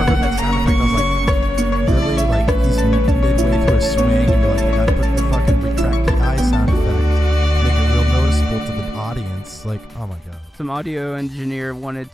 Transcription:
0.00 1.85 F#1 medium
0.00 1.84 C#3 medium
0.00 1.84 F#3 medium
0.00 1.84 A#3 loud
0.00 0.40 F#5 loud
0.08 0.57 A#3 medium
0.08 0.18 C#6 medium
0.08 kick loud
0.08 cross-stick medium
0.08 shaker soft
0.23 0.29 C#5 medium
0.23 shaker soft
0.38 0.68 A#5 loud
0.38 shaker medium
0.53 0.63 C#6 medium
0.67 0.92 A#3 loud
0.67 0.77 C#5 medium
0.67 1.29 C#6 loud
0.67 kick loud
0.67 shaker soft
0.82 0.93 C#6 medium
0.97 1.47 C#4 medium
0.97 1.04 C#5 medium
0.97 shaker medium
1.27 1.88 C#5 loud
1.27 1.38 C#6 medium
1.27 kick loud
1.27 cross-stick medium
1.27 shaker soft
1.43 1.53 C#5 medium
1.57 1.83 A#3 medium
1.57 1.68 C#6 medium
1.57 shaker medium
1.72 1.78 C#5 medium
1.87 6.65 A1 medium
1.87 6.64 C#3 medium
1.87 6.64 G3 medium
1.87 6.64 A3 loud
1.87 2.37 E4 loud
1.87 2.19 D5 loud
1.87 kick loud
1.87 shaker soft
2.02 2.13 A5 medium
2.17 2.27 C#5 medium
2.17 2.49 E5 loud
2.17 shaker medium
2.33 2.43 A5 medium
2.47 2.97 C#4 medium
2.47 3.09 B4 loud
2.47 2.54 C#5 medium
2.47 kick loud
2.47 cross-stick medium
2.47 shaker soft
2.64 shaker soft
2.78 2.88 A5 medium
2.78 shaker medium
2.93 3.03 C#5 medium
3.08 3.32 C#4 medium
3.08 6.08 C#5 loud
3.08 3.18 A5 medium
3.08 kick loud
3.08 shaker soft
3.23 3.29 C#5 medium
3.38 3.87 E4 medium
3.38 shaker medium
3.52 3.63 A5 medium
3.67 3.78 C#5 medium
3.67 kick loud
3.67 cross-stick medium
3.67 shaker soft
3.83 3.93 A5 medium
3.98 4.23 B3 medium
3.98 4.04 C#5 medium
3.98 shaker medium
4.28 4.77 E4 medium
4.28 4.38 A5 medium
4.28 kick loud
4.28 shaker soft
4.43 4.53 C#5 medium
4.58 4.68 A5 medium
4.58 shaker medium
4.73 4.79 C#5 medium
4.88 5.37 C#4 medium
4.88 kick loud
4.88 cross-stick medium
4.88 shaker soft
5.03 5.13 A5 medium
5.03 shaker soft
5.18 5.28 C#5 medium
5.18 shaker medium
5.33 5.43 A5 medium
5.33 shaker soft
5.48 5.73 C#4 medium
5.48 5.54 C#5 medium
5.48 kick loud
5.48 shaker soft
5.78 6.27 E4 medium
5.78 5.92 E6 loud
5.78 shaker medium
5.93 6.03 C#6 medium
6.08 6.18 A5 medium
6.08 kick loud
6.08 cross-stick loud
6.08 shaker soft
6.23 6.33 G5 medium
6.38 6.63 B3 medium
6.38 6.48 G5 medium
6.38 shaker medium
6.53 6.67 A5 medium
6.67 8.44 D2 loud
6.67 9.84 D3 medium
6.67 9.84 A3 medium
6.67 10.09 D4 medium
6.67 9.84 F#4 loud
6.67 9.84 D5 loud
6.67 6.96 C#6 medium
6.67 kick loud
6.67 floor tom loud
6.73 10.14 F#4 medium
6.73 10.18 A4 medium
6.80 10.21 D5 medium

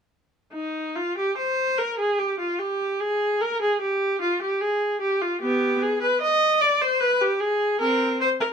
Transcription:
0.53 0.93 D#4 medium
0.96 1.17 F4 medium
1.17 1.37 G4 medium
1.37 1.77 C5 medium
1.78 1.99 A#4 medium
1.99 2.19 G#4 medium
2.19 2.39 G4 medium
2.39 2.59 F4 medium
2.59 3.00 G4 medium
3.00 3.41 G#4 medium
3.41 3.61 A#4 medium
3.61 3.81 G#4 medium
3.81 4.21 G4 medium
4.21 4.41 F4 medium
4.42 4.61 G4 medium
4.61 5.01 G#4 medium
5.01 5.21 G4 medium
5.21 5.42 F4 medium
5.41 5.79 B3 medium
5.41 5.81 G4 medium
5.82 6.02 G#4 medium
6.02 6.21 B4 medium
6.21 6.60 D#5 loud
6.61 6.81 D5 medium
6.82 7.01 C5 medium
7.00 7.21 B4 medium
7.21 7.41 G4 medium
7.40 7.81 G#4 medium
7.80 8.18 C4 medium
7.80 8.20 A#4 medium
8.21 8.29 C5 medium
8.41 8.49 A#4 medium

